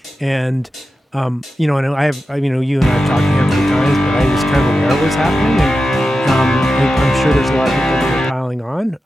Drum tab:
HH |x-x-x-x-|oooooooo|oooooooo|
SD |--------|--r---r-|--r---r-|
BD |--------|o---oo--|o---oo--|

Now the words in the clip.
and um, you know, and I have I, you know you and I have talked a handful of times, but I was kind of aware of what's happening, and um, I, I'm sure there's a lot of people that were piling on.